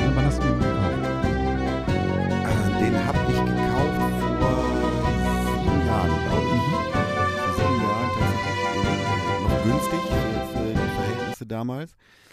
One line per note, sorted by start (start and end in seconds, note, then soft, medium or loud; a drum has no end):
0.00 0.53 B1 medium
0.00 1.70 G3 medium
0.00 0.61 D4 medium
0.00 0.29 F#4 medium
0.00 0.12 F#5 medium
0.00 0.29 F#5 medium
0.17 0.27 G3 medium
0.17 0.27 G4 medium
0.17 0.27 D5 medium
0.17 0.26 D5 medium
0.17 0.24 G5 medium
0.27 0.40 E4 medium
0.27 0.37 E5 medium
0.27 0.39 E5 medium
0.27 0.33 E5 medium
0.37 0.49 G3 medium
0.37 0.61 D4 medium
0.37 0.49 G4 medium
0.37 0.58 D5 medium
0.37 0.60 D5 medium
0.37 0.50 D5 medium
0.37 0.49 D5 medium
0.37 0.44 G5 medium
0.37 snare soft
0.58 1.16 C2 medium
0.58 1.17 C2 medium
0.58 0.69 G3 medium
0.58 1.70 C4 medium
0.58 0.92 E4 medium
0.58 0.69 G4 medium
0.58 0.69 C5 medium
0.58 0.91 E5 medium
0.58 0.92 E5 medium
0.58 0.66 G5 medium
0.58 concert bass drum medium
0.58 snare medium
0.62 0.72 C5 medium
0.81 0.90 G3 medium
0.81 0.90 G4 medium
0.81 0.90 C5 medium
0.81 0.92 C5 medium
0.81 0.87 G5 medium
0.91 1.04 F#4 medium
0.91 0.96 F#5 medium
0.91 1.02 F#5 medium
0.91 1.03 F#5 medium
1.00 1.11 G3 medium
1.00 1.24 E4 medium
1.00 1.12 G4 medium
1.00 1.11 C5 medium
1.00 1.13 C5 medium
1.00 1.22 E5 medium
1.00 1.23 E5 medium
1.00 1.13 E5 medium
1.00 1.08 G5 medium
1.00 snare soft
1.22 1.80 C2 medium
1.22 1.33 G3 medium
1.22 1.56 G4 medium
1.22 1.33 G4 medium
1.22 1.33 C5 medium
1.22 1.30 G5 medium
1.22 1.37 G5 medium
1.22 1.29 G5 medium
1.22 1.55 G5 medium
1.22 concert bass drum medium
1.22 snare medium
1.26 1.34 C5 medium
1.45 1.54 G3 medium
1.45 1.54 G4 medium
1.45 1.53 C5 medium
1.45 1.56 C5 medium
1.45 1.51 G5 medium
1.54 1.66 F#4 medium
1.54 1.65 F#5 medium
1.54 1.60 F#5 medium
1.54 1.66 F#5 medium
1.65 1.75 G3 medium
1.65 1.87 E4 medium
1.65 1.75 G4 soft
1.65 1.76 C5 medium
1.65 1.75 C5 medium
1.65 1.87 E5 medium
1.65 1.89 E5 medium
1.65 1.87 E5 medium
1.65 1.71 G5 medium
1.65 snare soft
1.85 2.43 F#1 medium
1.85 2.44 F#1 medium
1.85 3.11 A#3 medium
1.85 1.97 A#3 medium
1.85 3.14 C#4 medium
1.85 2.18 F#4 medium
1.85 1.96 C#5 medium
1.85 1.98 C#5 medium
1.85 2.17 F#5 medium
1.85 2.20 F#5 medium
1.85 2.19 F#5 medium
1.85 1.93 A#5 medium
1.85 concert bass drum medium
1.85 snare medium
1.89 1.97 F#4 medium
2.08 2.17 A#3 medium
2.08 2.17 F#4 medium
2.08 2.17 C#5 medium
2.08 2.19 C#5 medium
2.08 2.14 A#5 soft
2.18 2.30 G#4 medium
2.18 2.29 G#5 medium
2.18 2.23 G#5 medium
2.18 2.24 G#5 medium
2.29 2.37 A#3 medium
2.29 2.49 F#4 medium
2.29 2.38 F#4 soft
2.29 2.37 C#5 soft
2.29 2.39 C#5 medium
2.29 2.48 F#5 medium
2.29 2.50 F#5 medium
2.29 2.36 A#5 medium
2.29 snare medium
2.48 3.07 F#1 medium
2.48 2.98 F#1 medium
2.48 2.58 A#3 medium
2.48 2.58 F#4 medium
2.48 2.92 F#4 medium
2.48 2.58 C#5 medium
2.48 2.91 F#5 medium
2.48 2.92 F#5 medium
2.48 2.94 F#5 medium
2.48 2.57 A#5 medium
2.48 concert bass drum medium
2.48 snare medium
2.71 2.80 A#3 medium
2.71 2.80 F#4 medium
2.71 2.81 C#5 medium
2.71 2.80 C#5 medium
2.71 2.80 A#5 medium
2.91 3.01 A#3 medium
2.91 3.14 F4 medium
2.91 3.01 F#4 medium
2.91 3.02 C#5 medium
2.91 3.01 C#5 medium
2.91 3.13 F5 medium
2.91 3.12 F5 medium
2.91 3.02 F5 medium
2.95 3.01 A#5 medium
3.11 3.70 B1 medium
3.11 7.54 B2 medium
3.11 3.22 B3 medium
3.11 3.22 D#4 medium
3.11 5.64 D#4 medium
3.11 3.45 F#4 medium
3.11 3.22 B4 medium
3.11 3.23 D#5 medium
3.11 3.44 F#5 medium
3.11 3.45 F#5 medium
3.11 3.21 B5 medium
3.11 concert bass drum medium
3.11 snare medium
3.33 3.44 B3 medium
3.33 3.44 D#4 medium
3.33 3.44 B4 medium
3.33 3.43 D#5 medium
3.33 3.43 B5 medium
3.42 3.56 G4 medium
3.42 3.54 G5 medium
3.42 3.56 G5 medium
3.47 3.57 G5 medium
3.55 3.65 B3 medium
3.55 3.64 D#4 medium
3.55 4.08 F#4 medium
3.55 3.64 B4 medium
3.55 3.66 D#5 medium
3.55 4.07 F#5 medium
3.55 4.08 F#5 medium
3.55 3.64 B5 medium
3.55 snare soft
3.77 4.33 B1 medium
3.77 4.34 B1 medium
3.77 3.86 B3 medium
3.77 3.86 D#4 medium
3.77 3.86 B4 medium
3.77 3.87 D#5 medium
3.77 3.85 B5 medium
3.77 concert bass drum medium
3.77 snare medium
3.98 4.06 B3 medium
3.98 4.06 D#4 medium
3.98 4.08 B4 medium
3.98 4.09 D#5 medium
3.98 4.06 B5 medium
3.98 snare medium
4.08 4.20 F#4 medium
4.08 4.13 F#5 medium
4.08 4.19 F#5 medium
4.08 4.23 F#5 medium
4.18 4.27 B3 medium
4.18 4.27 D#4 medium
4.18 4.40 E4 medium
4.18 4.28 B4 medium
4.18 4.29 D#5 medium
4.18 4.26 E5 medium
4.18 4.41 E5 medium
4.18 4.43 E5 medium
4.18 4.26 B5 medium
4.18 snare soft
4.39 4.96 B1 medium
4.39 4.97 B1 medium
4.39 4.48 B3 medium
4.39 4.72 D#4 medium
4.39 4.48 D#4 medium
4.39 4.48 B4 medium
4.39 4.71 D#5 medium
4.39 4.73 D#5 medium
4.39 4.72 D#5 medium
4.39 4.51 D#5 medium
4.39 4.47 B5 medium
4.39 concert bass drum medium
4.39 snare medium
4.61 4.69 B3 medium
4.61 4.69 D#4 medium
4.61 4.70 B4 medium
4.61 4.72 D#5 medium
4.61 4.68 B5 medium
4.71 4.83 F#4 medium
4.71 4.82 F#5 medium
4.71 4.83 F#5 medium
4.71 4.78 F#5 medium
4.82 4.91 B3 medium
4.82 5.04 D#4 medium
4.82 4.91 D#4 medium
4.82 4.91 B4 medium
4.82 5.04 D#5 medium
4.82 4.93 D#5 medium
4.82 5.04 D#5 medium
4.82 4.88 B5 medium
5.01 5.59 B1 medium
5.01 5.60 B1 medium
5.01 5.12 B3 medium
5.01 5.12 D#4 medium
5.01 5.66 F#4 medium
5.01 5.12 B4 medium
5.01 5.14 D#5 medium
5.01 5.66 F#5 medium
5.01 5.07 B5 medium
5.01 concert bass drum medium
5.01 snare medium
5.05 5.68 F#5 medium
5.05 5.45 F#5 medium
5.24 5.32 B3 medium
5.24 5.32 D#4 medium
5.24 5.32 B4 medium
5.24 5.34 D#5 medium
5.24 5.31 B5 medium
5.45 5.53 B3 medium
5.45 5.53 D#4 medium
5.45 5.54 B4 medium
5.45 5.56 D#5 medium
5.45 5.53 B5 medium
5.45 snare soft
5.66 5.76 E1 medium
5.66 6.26 E2 medium
5.66 5.75 E2 medium
5.66 5.86 B3 medium
5.66 6.94 E4 medium
5.66 5.86 G4 medium
5.66 6.30 G4 medium
5.66 6.90 B4 medium
5.66 5.77 E5 medium
5.66 6.32 G5 medium
5.66 6.30 G5 medium
5.66 5.73 B5 medium
5.66 concert bass drum medium
5.66 snare medium
5.66 crash soft
5.87 5.97 E1 medium
5.87 5.97 E2 medium
5.87 5.96 B3 medium
5.87 5.97 E5 medium
5.87 5.94 B5 medium
6.08 6.18 E5 medium
6.08 6.14 B5 medium
6.08 snare soft
6.30 6.40 E1 medium
6.30 6.38 E2 medium
6.30 6.50 B3 medium
6.30 6.50 G4 medium
6.30 6.72 B4 medium
6.30 6.39 E5 medium
6.30 6.72 B5 medium
6.30 6.75 B5 medium
6.30 6.37 B5 medium
6.30 concert bass drum medium
6.30 snare medium
6.51 6.62 E1 medium
6.51 6.60 E2 medium
6.51 6.59 B3 medium
6.51 6.61 E5 medium
6.51 6.57 B5 medium
6.72 6.82 E1 medium
6.72 6.82 E2 medium
6.72 6.80 B3 medium
6.72 6.80 E4 soft
6.72 6.94 C5 loud
6.72 6.82 E5 medium
6.72 6.78 B5 medium
6.72 6.94 C6 medium
6.72 6.93 C6 medium
6.72 snare soft
6.92 7.04 F#1 medium
6.92 7.03 F#2 medium
6.92 7.13 A3 medium
6.92 8.04 F#4 medium
6.92 7.13 F#4 medium
6.92 8.21 C5 medium
6.92 7.56 D5 medium
6.92 7.03 F#5 medium
6.92 7.00 A5 medium
6.92 7.57 D6 medium
6.92 7.56 D6 medium
6.92 concert bass drum medium
6.92 snare medium
7.15 7.24 F#1 medium
7.15 7.24 F#2 medium
7.15 7.23 A3 medium
7.15 7.26 F#5 medium
7.15 7.22 A5 medium
7.36 7.46 F#5 medium
7.36 7.44 A5 medium
7.36 snare soft
7.56 7.67 F#1 medium
7.56 7.66 F#2 medium
7.56 7.77 A3 medium
7.56 8.04 A3 medium
7.56 7.77 F#4 medium
7.56 8.19 C5 medium
7.56 7.68 F#5 medium
7.56 8.21 C6 medium
7.56 8.19 C6 medium
7.56 8.21 C6 medium
7.56 concert bass drum medium
7.56 snare medium
7.61 7.67 A5 medium
7.78 7.88 F#1 medium
7.78 7.86 F#2 medium
7.78 7.87 A3 medium
7.78 7.88 F#5 medium
7.78 7.85 A5 medium
7.99 8.09 F#1 medium
7.99 8.07 F#2 medium
7.99 8.07 A3 medium
7.99 8.07 C4 medium
7.99 8.10 F#5 medium
7.99 8.08 A5 medium
8.20 8.31 G1 medium
8.20 8.29 G2 medium
8.20 8.40 G3 medium
8.20 11.34 G3 medium
8.20 8.40 F4 medium
8.20 9.46 F4 medium
8.20 8.83 B4 loud
8.20 9.48 D5 medium
8.20 8.30 F5 medium
8.20 8.27 G5 medium
8.20 8.84 B5 medium
8.20 8.83 B5 medium
8.20 concert bass drum medium
8.20 snare medium
8.41 8.51 G1 medium
8.41 8.50 G2 medium
8.41 8.50 G3 medium
8.41 8.49 B3 soft
8.41 8.52 F5 medium
8.41 8.48 G5 medium
8.63 8.74 F5 medium
8.63 8.70 G5 medium
8.63 snare soft
8.83 8.93 G1 medium
8.83 8.93 G2 medium
8.83 9.04 G3 medium
8.83 9.03 F4 medium
8.83 9.47 B4 medium
8.83 8.94 F5 medium
8.83 8.92 G5 medium
8.83 9.47 B5 medium
8.83 concert bass drum medium
8.83 snare medium
9.05 9.15 G1 medium
9.05 9.13 G2 medium
9.05 9.13 G3 medium
9.05 9.13 B3 medium
9.05 9.15 F5 medium
9.05 9.13 G5 medium
9.05 snare soft
9.26 9.36 G1 medium
9.26 9.35 G2 medium
9.26 9.34 G3 medium
9.26 9.34 D4 medium
9.26 9.36 F5 medium
9.26 9.35 G5 medium
9.26 snare soft
9.47 9.56 C2 medium
9.47 9.57 C2 medium
9.47 9.68 G3 medium
9.47 9.68 E4 medium
9.47 10.75 E4 medium
9.47 10.72 C5 medium
9.47 10.11 C5 medium
9.47 9.57 E5 medium
9.47 9.55 G5 medium
9.47 10.12 C6 medium
9.47 10.13 C6 medium
9.47 10.12 C6 medium
9.47 concert bass drum medium
9.47 snare medium
9.68 9.77 C2 medium
9.68 9.79 C2 medium
9.68 9.77 G3 medium
9.68 9.78 E5 medium
9.68 9.75 G5 medium
9.89 9.99 E5 medium
9.89 9.96 G5 medium
10.10 10.19 C2 medium
10.10 10.21 C2 medium
10.10 10.31 G3 medium
10.10 10.31 E4 medium
10.10 10.33 G4 medium
10.10 10.20 E5 medium
10.10 10.33 G5 medium
10.10 10.18 G5 medium
10.10 10.33 G5 medium
10.10 concert bass drum medium
10.10 snare medium
10.32 10.41 C2 soft
10.32 10.42 C2 medium
10.32 10.41 G3 medium
10.32 10.42 E5 medium
10.32 10.42 G5 medium
10.53 10.63 C2 medium
10.53 10.62 G3 medium
10.53 10.61 C4 medium
10.53 10.64 E5 soft
10.53 10.60 G5 medium
10.53 snare soft
10.75 10.84 G1 medium
10.75 10.85 G1 medium
10.75 11.34 B3 medium
10.75 10.95 B3 medium
10.75 10.95 D4 medium
10.75 11.05 G4 medium
10.75 10.85 B4 medium
10.75 11.34 B4 medium
10.75 11.05 G5 medium
10.75 10.82 G5 medium
10.75 10.90 G5 medium
10.75 11.06 G5 medium
10.75 concert bass drum medium
10.75 snare medium
10.96 11.05 G1 soft
10.96 11.06 G1 medium
10.96 11.04 G3 medium
10.96 11.05 B3 soft
10.96 11.07 B4 medium
10.96 11.02 G5 soft
11.07 11.18 F#4 medium
11.07 11.11 F#5 medium
11.07 11.17 F#5 medium
11.07 11.18 F#5 medium
11.17 11.34 G4 medium
11.17 11.28 B4 medium
11.17 11.34 G5 medium
11.17 11.27 G5 medium
11.17 11.34 G5 medium
11.17 11.26 G5 soft
11.17 snare soft